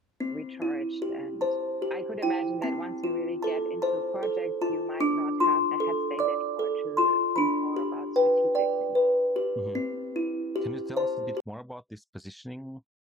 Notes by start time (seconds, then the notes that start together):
0.20 C4
0.62 E4
1.02 G4
1.41 C5 A5
1.82 G4
2.22 E4 G5
2.62 C4 A5
3.04 F4
3.43 A4 A5
3.82 C5 A5
4.23 A4
4.61 F4 A5
5.00 D4 D6
5.40 F4 C6
5.80 A4
6.19 D5 D6
6.59 A4
6.97 F4 C6
7.36 D4 B5
7.76 G4
8.16 B4 G5
8.55 D5 G5
8.95 B4
9.36 G4
9.75 C4
10.16 E4
10.56 G4
10.97 C5 A5
11.37 G4